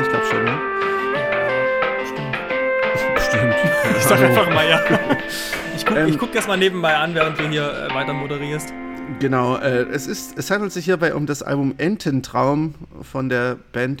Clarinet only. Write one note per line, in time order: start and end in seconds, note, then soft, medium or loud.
0.00 0.49 A4 loud
0.48 1.16 G4 loud
1.15 1.50 D5 loud
1.49 2.16 C5 loud
2.50 3.17 C5 loud
3.16 3.85 D5 loud
3.84 4.53 C5 loud
4.51 5.19 D5 loud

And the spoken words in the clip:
Ich glaube schon, ne? Ja, bestimmt. Bestimmt. ich sag einfach mal ja. Ich gucke ähm, guck das mal nebenbei an, während du hier äh, weiter moderierst. Genau, äh, es, ist, es handelt sich hierbei um das Album Ententraum von der Band